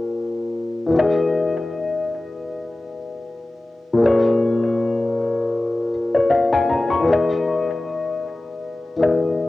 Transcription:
0.00 0.84 A#2 medium
0.00 0.86 A#3 medium
0.00 0.88 G#4 medium
0.00 0.91 C#5 medium
0.86 3.92 E3 medium
0.91 3.95 B3 medium
0.91 1.00 F#4 medium
0.99 4.00 G#4 medium
0.99 3.99 D#5 medium
3.93 7.00 A#2 medium
3.97 7.02 A#3 medium
4.01 7.04 G#4 medium
4.06 5.91 C#5 medium
6.15 6.30 A#4 soft
6.15 6.29 C#5 medium
6.30 6.51 C#5 medium
6.30 6.51 F5 medium
6.53 6.68 F5 medium
6.53 6.68 G#5 medium
6.69 6.89 A#5 medium
6.90 7.27 A#5 soft
6.90 7.27 C#6 medium
7.00 8.92 E3 medium
7.04 8.94 B3 medium
7.09 8.96 G#4 medium
7.09 8.98 D#5 medium
8.96 9.48 E3 medium
8.96 9.48 B3 soft
9.01 9.48 G#4 medium
9.01 9.48 D#5 medium

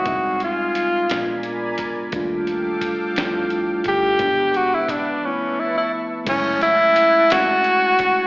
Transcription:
0.00 0.96 G#3 medium
0.00 0.42 F#4 medium
0.00 1.05 D#5 medium
0.05 0.71 F1 loud
0.05 0.99 G3 medium
0.05 0.97 C4 medium
0.05 0.98 D#4 medium
0.05 1.08 F5 medium
0.05 1.08 G#5 medium
0.05 1.08 C6 medium
0.05 kick loud
0.05 closed hi-hat medium
0.40 closed hi-hat soft
0.44 1.42 F4 medium
0.75 muted fingered electric bass stroke soft
0.75 closed hi-hat medium
1.07 1.75 A#1 medium
1.07 2.00 G#3 medium
1.07 2.00 B3 medium
1.07 2.01 D4 medium
1.07 2.12 A#4 medium
1.07 2.12 D5 medium
1.07 2.12 G#5 medium
1.07 2.12 B5 medium
1.07 closed hi-hat medium
1.11 2.02 F4 medium
1.11 snare medium
1.43 closed hi-hat soft
1.78 kick medium
1.78 closed hi-hat medium
2.11 2.78 D#2 loud
2.11 3.03 G3 medium
2.11 3.04 A3 medium
2.11 3.05 D4 medium
2.11 4.18 A4 medium
2.11 4.18 F5 medium
2.11 4.18 G5 medium
2.11 4.18 D6 medium
2.11 kick loud
2.11 closed hi-hat medium
2.16 3.06 F4 medium
2.47 closed hi-hat soft
2.81 muted fingered electric bass stroke soft
2.81 kick medium
2.81 closed hi-hat medium
3.14 3.82 F2 medium
3.14 4.07 G3 medium
3.14 4.07 A3 medium
3.14 4.08 D4 medium
3.14 snare loud
3.14 closed hi-hat medium
3.20 3.24 E4 medium
3.26 4.13 F4 medium
3.50 closed hi-hat soft
3.84 4.17 G1 medium
3.84 4.58 G4 loud
3.84 kick medium
3.84 closed hi-hat medium
4.18 4.85 G#1 loud
4.18 5.10 D3 medium
4.18 5.11 G#3 medium
4.18 5.12 B3 medium
4.18 6.25 B4 medium
4.18 5.23 F#5 medium
4.18 5.23 D6 medium
4.18 kick loud
4.18 closed hi-hat medium
4.23 5.13 D4 medium
4.54 4.76 F#4 loud
4.54 closed hi-hat soft
4.75 4.92 E4 medium
4.88 5.27 D4 medium
4.88 muted fingered electric bass stroke soft
4.88 kick medium
4.88 closed hi-hat medium
5.22 6.14 F3 medium
5.22 6.15 A3 medium
5.22 6.16 B3 medium
5.22 5.61 C#4 medium
5.22 6.26 E5 medium
5.22 6.26 A5 medium
5.22 6.25 C#6 medium
5.27 6.16 E4 medium
5.60 5.76 E4 medium
5.77 5.92 E4 medium
6.25 8.00 F#1 loud
6.25 7.17 G#3 medium
6.25 7.18 A3 medium
6.25 6.60 C#4 loud
6.25 7.19 C#4 medium
6.25 8.27 F#5 medium
6.25 8.27 G#5 medium
6.25 8.27 A5 medium
6.25 kick loud
6.25 closed hi-hat medium
6.25 crash loud
6.31 7.20 E4 loud
6.62 7.33 E4 loud
6.62 closed hi-hat medium
6.96 closed hi-hat medium
7.29 8.21 G#3 medium
7.29 8.22 A3 medium
7.29 8.23 C#4 medium
7.29 8.27 F#4 loud
7.29 snare loud
7.29 closed hi-hat medium
7.34 8.24 F#4 medium
7.64 closed hi-hat medium
7.99 8.27 C2 loud
7.99 kick medium
7.99 closed hi-hat medium

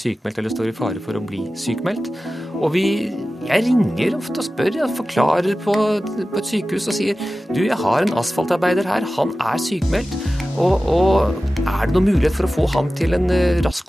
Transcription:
0.49 9.78 E3 medium
0.49 0.67 B3 loud
0.49 5.12 B3 medium
0.49 9.78 C#4 medium
0.49 0.67 C#4 loud
0.49 0.67 E4 loud
0.49 2.80 G#4 medium
0.49 7.45 C#5 medium
0.78 0.96 B3 medium
0.78 0.96 C#4 medium
0.78 0.96 D#4 medium
1.08 1.25 B3 medium
1.08 1.25 C#4 medium
1.08 1.25 F#4 medium
1.37 1.54 B3 medium
1.37 1.54 C#4 medium
1.37 1.55 E4 medium
1.66 1.83 B3 loud
1.66 1.83 C#4 loud
1.66 1.84 D#4 loud
1.95 2.13 B3 medium
1.95 2.13 C#4 medium
1.95 2.13 E4 medium
2.24 2.42 B3 medium
2.24 2.42 C#4 medium
2.24 2.42 E4 medium
2.53 2.71 B3 medium
2.53 2.71 C#4 medium
2.53 2.71 E4 medium
2.82 3.00 B3 loud
2.82 3.00 C#4 loud
2.82 3.00 E4 loud
2.82 5.14 F#4 medium
3.12 3.29 B3 medium
3.12 3.29 C#4 medium
3.12 3.29 E4 medium
3.41 3.58 B3 medium
3.41 3.58 C#4 medium
3.41 3.58 D#4 medium
3.70 3.87 B3 medium
3.70 3.87 C#4 medium
3.70 3.87 D#4 medium
3.99 4.16 B3 loud
3.99 4.17 C#4 loud
3.99 4.17 E4 loud
4.28 4.46 B3 medium
4.28 4.46 C#4 medium
4.28 4.46 E4 medium
4.57 4.75 B3 medium
4.57 4.75 C#4 medium
4.57 4.75 F#4 medium
4.86 5.04 B3 medium
4.86 5.04 C#4 medium
4.86 5.04 E4 medium
5.16 5.33 A3 loud
5.16 7.46 A3 medium
5.16 5.33 C#4 loud
5.16 7.46 G#4 medium
5.16 5.33 G#4 loud
5.44 5.62 A3 medium
5.44 5.62 C#4 medium
5.44 5.62 G#4 medium
5.74 5.91 A3 medium
5.74 5.91 C#4 medium
5.74 5.91 G#4 medium
5.74 finger snap loud
6.03 6.20 A3 medium
6.03 6.20 C#4 medium
6.03 6.20 F#4 medium
6.32 6.49 A3 loud
6.32 6.49 C#4 loud
6.32 6.50 G#4 loud
6.61 6.78 A3 medium
6.61 6.78 C#4 medium
6.61 6.79 G#4 medium
6.90 7.08 A3 medium
6.90 7.08 C#4 medium
6.90 7.08 G#4 medium
6.90 finger snap loud
7.19 7.37 A3 medium
7.19 7.37 C#4 medium
7.19 7.37 G#4 medium
7.49 7.66 B3 loud
7.49 9.79 B3 medium
7.49 7.66 E4 loud
7.49 9.79 F#4 medium
7.49 7.66 F#4 loud
7.49 9.79 C#5 medium
7.78 7.95 B3 medium
7.78 7.95 E4 medium
7.78 7.95 A4 medium
8.07 8.24 B3 medium
8.07 8.24 E4 medium
8.07 8.24 F#4 medium
8.07 finger snap loud
8.36 8.53 B3 medium
8.36 8.54 E4 medium
8.36 8.54 G#4 medium
8.65 8.82 B3 loud
8.65 8.83 E4 loud
8.65 8.83 F#4 loud
8.94 9.12 B3 medium
8.94 9.12 E4 medium
8.94 9.12 F#4 medium
9.23 9.41 B3 medium
9.23 9.41 E4 medium
9.23 9.41 F#4 medium
9.52 9.70 B3 medium
9.52 9.70 E4 medium
9.52 9.70 F#4 loud
9.82 10.18 C#2 loud
9.82 9.99 B3 loud
9.82 9.99 C#4 loud
9.82 9.99 E4 loud
9.82 kick loud
9.82 crash medium
9.82 downlifter medium
10.11 10.28 B3 medium
10.11 10.28 C#4 medium
10.11 10.28 E4 loud
10.26 10.73 C#3 medium
10.26 kick medium
10.40 10.57 B3 medium
10.40 10.57 C#4 medium
10.40 10.57 E4 medium
10.40 finger snap loud
10.69 10.86 B3 medium
10.69 10.86 C#4 medium
10.69 10.87 E4 medium
10.69 kick medium
10.84 11.32 C#2 medium
10.98 11.15 B3 loud
10.98 11.15 C#4 loud
10.98 11.16 E4 loud
11.27 11.44 B3 medium
11.27 11.45 C#4 medium
11.27 11.45 E4 medium
11.42 11.54 C#2 medium
11.56 12.05 G#1 medium
11.56 11.74 B3 medium
11.56 11.74 C#4 medium
11.56 11.74 E4 medium
11.56 finger snap loud
11.85 12.03 B3 medium
11.85 12.03 C#4 medium
11.85 12.03 E4 medium
12.14 12.51 C#2 loud
12.14 12.32 B3 loud
12.14 12.32 C#4 loud
12.14 12.32 E4 loud
12.14 kick loud
12.43 12.61 B3 medium
12.43 12.61 C#4 medium
12.43 12.61 E4 medium
12.59 13.06 C#3 medium
12.59 kick medium
12.72 12.90 B3 medium
12.72 12.90 C#4 medium
12.72 12.90 F#4 medium
12.72 finger snap loud
13.02 13.19 B3 medium
13.02 13.19 C#4 medium
13.02 13.19 E4 medium
13.02 kick medium
13.17 13.65 C#2 medium
13.31 13.48 B3 loud
13.31 13.48 C#4 loud
13.31 13.49 E4 loud
13.60 13.71 B3 medium
13.60 13.71 C#4 medium
13.60 13.71 E4 loud
13.60 kick medium

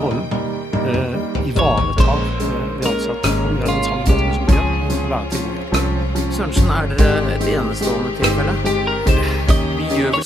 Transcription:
0.00 1.52 D#2 medium
0.00 1.96 C3 medium
0.00 1.94 D#3 medium
0.00 0.16 G3 medium
0.00 0.16 A#3 soft
0.00 0.16 D#4 medium
0.00 0.39 D#5 medium
0.00 1.94 G5 medium
0.11 high tom soft
0.31 0.57 G3 medium
0.31 0.57 A#3 soft
0.31 0.58 D#4 medium
0.31 high tom medium
0.72 0.99 G3 medium
0.72 0.99 A#3 medium
0.72 0.99 D#4 medium
0.72 mid tom medium
0.94 mid tom medium
1.14 1.40 G3 medium
1.14 1.40 A#3 soft
1.14 1.41 D#4 medium
1.35 floor tom medium
1.55 1.95 G#1 medium
1.55 1.82 G3 medium
1.55 1.82 A#3 soft
1.55 1.82 D#4 medium
1.55 2.00 C#5 medium
1.55 floor tom medium
1.78 floor tom medium
1.96 3.20 A#1 medium
1.96 2.23 G#3 medium
1.96 9.45 G#3 soft
1.96 2.24 A#3 medium
1.96 4.47 A#3 medium
1.96 2.24 C#4 medium
1.96 6.95 C#4 medium
1.96 6.96 F4 medium
1.96 2.85 C5 medium
1.96 kick medium
1.96 crash medium
2.39 2.66 G#3 medium
2.39 2.66 A#3 soft
2.39 2.66 C#4 medium
2.39 closed hi-hat soft
2.82 3.08 G#3 medium
2.82 3.08 A#3 soft
2.82 3.08 C#4 medium
2.82 closed hi-hat medium
2.86 3.70 A#4 medium
3.23 4.03 G#1 medium
3.23 3.50 G#3 medium
3.23 3.50 A#3 medium
3.23 3.50 C#4 medium
3.23 cross-stick medium
3.23 closed hi-hat medium
3.65 3.91 G#3 medium
3.65 3.91 A#3 soft
3.65 3.91 C#4 medium
3.65 4.09 F4 medium
3.65 closed hi-hat soft
4.06 4.46 C2 medium
4.06 4.33 G#3 medium
4.06 4.33 A#3 medium
4.06 4.33 C#4 medium
4.06 4.47 G4 medium
4.06 kick medium
4.06 closed hi-hat soft
4.48 5.70 C#2 medium
4.48 4.74 F3 medium
4.48 4.74 C4 medium
4.48 6.97 C4 medium
4.48 4.75 C#4 medium
4.48 kick medium
4.48 closed hi-hat medium
4.53 6.55 G#4 medium
4.89 5.16 F3 medium
4.89 5.16 C4 soft
4.89 5.16 C#4 medium
4.89 closed hi-hat soft
5.32 5.58 F3 medium
5.32 5.58 C4 medium
5.32 5.58 C#4 medium
5.32 closed hi-hat medium
5.72 6.53 C2 medium
5.72 5.99 F3 medium
5.72 5.99 C4 medium
5.72 5.99 C#4 medium
5.72 cross-stick medium
5.72 closed hi-hat medium
6.15 6.41 F3 medium
6.15 6.41 C4 medium
6.15 6.41 C#4 medium
6.15 closed hi-hat soft
6.56 6.96 G1 medium
6.56 6.82 F3 medium
6.56 6.83 C4 medium
6.56 6.83 C#4 medium
6.56 kick medium
6.56 closed hi-hat medium
6.98 8.20 G#1 medium
6.98 10.23 D#3 medium
6.98 7.40 G#3 medium
6.98 7.25 G#3 medium
6.98 7.25 C4 medium
6.98 9.47 C4 medium
6.98 7.41 C4 medium
6.98 7.39 D#4 medium
6.98 7.25 G4 medium
6.98 10.23 G4 medium
6.98 7.38 G4 medium
6.98 kick medium
6.98 closed hi-hat medium
7.39 7.66 G#3 medium
7.39 7.66 C4 medium
7.39 7.81 C4 soft
7.39 7.81 D#4 soft
7.39 7.82 G4 medium
7.39 7.67 G4 medium
7.39 closed hi-hat soft
7.81 8.08 G#3 medium
7.81 8.23 G#3 medium
7.81 8.07 C4 medium
7.81 8.23 C4 medium
7.81 8.22 D#4 medium
7.81 8.08 G4 medium
7.81 8.22 G4 medium
7.81 closed hi-hat medium
8.22 9.02 G1 medium
8.22 8.49 G#3 medium
8.22 8.63 G#3 medium
8.22 8.49 C4 medium
8.22 8.64 C4 medium
8.22 8.64 D#4 medium
8.22 8.49 G4 medium
8.22 8.65 G4 medium
8.22 cross-stick medium
8.22 closed hi-hat medium
8.64 9.06 G#3 medium
8.64 8.91 G#3 medium
8.64 8.91 C4 medium
8.64 9.07 C4 medium
8.64 9.06 D#4 medium
8.64 8.91 G4 medium
8.64 9.05 G4 medium
8.64 8.88 G4 medium
8.64 closed hi-hat soft
8.87 9.08 A#4 medium
9.06 9.46 C#2 medium
9.06 9.33 G#3 medium
9.06 9.33 C4 medium
9.06 9.48 C4 soft
9.06 9.48 D#4 soft
9.06 9.48 G4 soft
9.06 9.33 G4 medium
9.06 9.20 C5 medium
9.06 kick medium
9.06 closed hi-hat medium
9.47 10.23 D#2 medium
9.47 9.90 D#3 medium
9.47 9.90 A#3 medium
9.47 10.23 A#3 medium
9.47 9.74 C#4 medium
9.47 10.23 C#4 medium
9.47 9.89 C#4 medium
9.47 9.75 D#4 medium
9.47 9.75 G4 medium
9.47 9.88 G4 medium
9.47 10.13 D#5 medium
9.47 kick loud
9.47 closed hi-hat medium
9.89 10.23 A#3 soft
9.89 10.16 C#4 medium
9.89 10.23 C#4 soft
9.89 10.16 D#4 medium
9.89 10.23 G4 soft
9.89 10.17 G4 medium
9.89 closed hi-hat soft
10.14 10.23 C#5 medium

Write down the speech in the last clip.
rollen, eh, ivaretar de ansatte på mye av den samme måten som de gjør, være til god hjelp. Sørensen, er dere et enestående tilfelle? Vi gjør vel